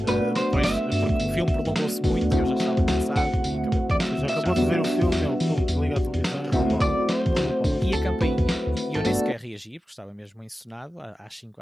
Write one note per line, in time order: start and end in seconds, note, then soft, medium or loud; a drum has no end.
0.00 0.11 A4 medium
0.07 0.21 G1 loud
0.07 2.00 A3 medium
0.07 2.00 B3 medium
0.07 2.01 D4 medium
0.07 2.01 F#4 medium
0.07 0.36 B4 loud
0.07 closed hi-hat medium
0.07 tambourine medium
0.36 0.54 C5 medium
0.36 snare medium
0.36 closed hi-hat medium
0.36 tambourine medium
0.53 0.61 G1 medium
0.53 0.64 D5 loud
0.53 kick medium
0.53 closed hi-hat medium
0.63 0.77 G1 loud
0.63 1.72 E5 loud
0.63 snare loud
0.63 closed hi-hat medium
0.63 tambourine medium
0.92 1.05 G2 medium
0.92 open hi-hat medium
0.92 tambourine medium
1.09 kick medium
1.09 closed hi-hat soft
1.20 1.40 G1 medium
1.20 closed hi-hat medium
1.20 tambourine medium
1.48 kick medium
1.48 closed hi-hat medium
1.65 1.73 G1 medium
1.65 closed hi-hat soft
1.76 snare loud
1.76 closed hi-hat medium
1.76 tambourine loud
2.04 2.17 F#1 loud
2.04 2.30 A3 medium
2.04 2.32 B3 medium
2.04 2.32 D4 medium
2.04 2.32 F#4 medium
2.04 kick medium
2.04 open hi-hat medium
2.04 tambourine medium
2.21 2.29 D#2 loud
2.21 closed hi-hat medium
2.31 2.45 D2 loud
2.31 4.52 A3 medium
2.31 4.52 C4 medium
2.31 4.53 E4 medium
2.31 4.53 F#4 medium
2.31 kick loud
2.31 closed hi-hat medium
2.31 tambourine medium
2.60 snare medium
2.60 closed hi-hat medium
2.60 tambourine medium
2.77 2.85 E2 medium
2.77 kick loud
2.77 closed hi-hat soft
2.88 3.01 D2 loud
2.88 snare loud
2.88 closed hi-hat medium
2.88 tambourine medium
3.16 3.29 D3 loud
3.16 3.86 F#5 loud
3.16 kick loud
3.16 open hi-hat medium
3.16 tambourine medium
3.33 kick medium
3.33 closed hi-hat soft
3.44 3.65 D2 medium
3.44 closed hi-hat medium
3.44 tambourine medium
3.72 kick loud
3.72 closed hi-hat medium
3.90 3.97 E2 medium
3.90 3.95 D5 medium
3.90 kick medium
3.90 closed hi-hat medium
4.00 4.07 D2 medium
4.00 4.28 E5 loud
4.00 snare loud
4.00 closed hi-hat medium
4.00 tambourine medium
4.18 4.25 D2 medium
4.28 5.93 E5 loud
4.28 closed hi-hat medium
4.28 tambourine medium
4.46 4.53 F2 medium
4.46 closed hi-hat medium
4.56 4.69 E2 loud
4.56 4.64 F#3 medium
4.56 6.49 B3 medium
4.56 6.49 D4 medium
4.56 6.49 F#4 medium
4.56 closed hi-hat medium
4.56 tambourine medium
4.62 6.51 G3 medium
4.84 snare medium
4.84 closed hi-hat medium
4.84 tambourine medium
5.01 5.10 E2 medium
5.01 kick medium
5.01 closed hi-hat soft
5.12 5.25 E2 medium
5.12 snare loud
5.12 closed hi-hat medium
5.12 tambourine loud
5.40 5.53 E3 loud
5.40 open hi-hat medium
5.40 tambourine medium
5.58 kick medium
5.58 closed hi-hat soft
5.68 5.89 E2 medium
5.68 closed hi-hat medium
5.68 tambourine medium
5.96 kick medium
5.96 closed hi-hat medium
6.14 6.22 E2 loud
6.14 closed hi-hat soft
6.24 snare loud
6.24 closed hi-hat medium
6.24 tambourine loud
6.52 6.65 D2 loud
6.52 8.17 A3 medium
6.52 8.17 C4 medium
6.52 8.18 E4 medium
6.52 8.18 F#4 medium
6.52 kick loud
6.52 closed hi-hat medium
6.52 tambourine medium
6.70 6.78 D#2 medium
6.70 closed hi-hat medium
6.80 6.93 D2 loud
6.80 7.10 D5 loud
6.80 kick loud
6.80 closed hi-hat medium
6.80 tambourine medium
7.09 7.89 C5 loud
7.09 snare medium
7.09 closed hi-hat medium
7.09 tambourine medium
7.26 7.34 E2 medium
7.26 kick medium
7.26 closed hi-hat soft
7.36 7.50 D2 loud
7.36 snare loud
7.36 closed hi-hat loud
7.36 tambourine loud
7.64 7.77 D3 medium
7.64 kick loud
7.64 open hi-hat medium
7.64 tambourine medium
7.82 kick medium
7.82 closed hi-hat soft
7.92 8.13 D2 medium
7.92 8.19 A4 medium
7.92 closed hi-hat medium
7.92 tambourine medium
8.21 9.03 A3 medium
8.21 9.05 C4 soft
8.21 9.05 E4 soft
8.21 9.05 F#4 medium
8.21 8.95 B4 loud
8.21 kick medium
8.21 closed hi-hat medium
8.38 8.46 E2 medium
8.38 kick medium
8.38 closed hi-hat medium
8.49 8.56 D2 medium
8.49 snare loud
8.49 closed hi-hat medium
8.49 tambourine medium
8.67 8.74 D2 loud
8.77 closed hi-hat medium
8.77 tambourine medium
8.94 9.02 G#1 loud
8.94 9.33 A4 medium
8.94 closed hi-hat soft
9.04 9.18 G1 loud
9.04 9.33 A3 medium
9.04 9.33 B3 medium
9.04 9.33 D4 medium
9.04 9.33 F#4 medium
9.04 closed hi-hat medium
9.04 tambourine medium